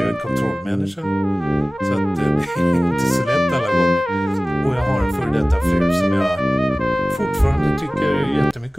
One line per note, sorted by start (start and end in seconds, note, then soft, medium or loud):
0.00 0.11 A#1 medium
0.00 0.15 D#5 medium
0.14 0.25 D5 medium
0.26 0.48 C2 medium
0.26 0.62 C5 medium
0.65 0.87 G2 medium
1.03 1.45 G2 medium
1.03 1.25 A#4 medium
1.24 1.42 G#4 medium
1.40 1.64 D2 loud
1.40 1.63 G4 medium
1.61 1.73 G#4 medium
1.71 1.78 A#4 medium
1.78 2.19 G2 medium
1.78 1.95 C5 medium
1.96 2.06 A#4 medium
2.05 2.16 G#4 medium
2.16 2.39 D2 loud
2.16 2.37 G4 medium
2.36 2.46 G#4 medium
2.46 2.57 A#4 medium
2.55 2.98 F2 loud
2.55 2.75 C5 loud
2.74 2.84 A#4 medium
2.83 2.93 G#4 medium
2.91 3.12 A#4 medium
2.97 3.17 C2 loud
3.11 3.26 C5 medium
3.26 3.51 D5 loud
3.34 3.55 F2 medium
3.49 3.61 C5 loud
3.60 3.67 D5 medium
3.67 4.08 C5 loud
3.72 3.93 F2 medium
4.06 4.50 G2 medium
4.06 4.29 A#4 medium
4.27 4.36 G#4 medium
4.34 4.40 A#4 medium
4.39 4.47 G#4 medium
4.45 4.69 D2 medium
4.45 4.66 G4 loud
4.64 4.76 G#4 medium
4.75 4.83 A#4 loud
4.81 5.04 C5 medium
4.86 5.25 G2 medium
5.02 5.12 A#4 medium
5.13 5.20 G#4 medium
5.21 5.45 D2 loud
5.21 5.27 G4 medium
5.25 5.33 F4 medium
5.31 5.40 G4 medium
5.41 5.53 G#4 medium
5.52 5.63 A#4 medium
5.61 6.02 F2 loud
5.61 5.80 C5 medium
5.80 5.91 D5 loud
5.89 6.02 D#5 loud
6.00 6.22 G2 loud
6.00 6.08 D5 loud
6.08 6.21 C5 medium
6.08 6.13 D5 medium
6.20 6.37 D#5 loud
6.37 6.77 C2 loud
6.37 6.60 D5 medium
6.59 6.71 D#5 loud
6.70 6.78 D5 medium
6.77 6.95 A#1 medium
6.77 7.14 C5 loud
6.97 7.14 G1 medium
7.16 7.55 G1 medium
7.16 7.41 A#4 medium
7.39 7.59 G#4 medium
7.54 7.75 D2 loud
7.54 7.79 G4 loud
7.78 7.89 G#4 medium
7.88 7.94 A#4 medium
7.88 7.92 C5 medium
7.92 8.31 G1 loud
7.92 8.14 C5 loud
8.13 8.25 A#4 medium
8.24 8.34 G#4 medium
8.30 8.51 D2 loud
8.30 8.51 G4 loud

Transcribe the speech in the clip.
är en kontrollmänniska. Så att eh, det är inte så lätt alla gånger. Och jag har en före detta fru som jag fortfarande tycker jättemycket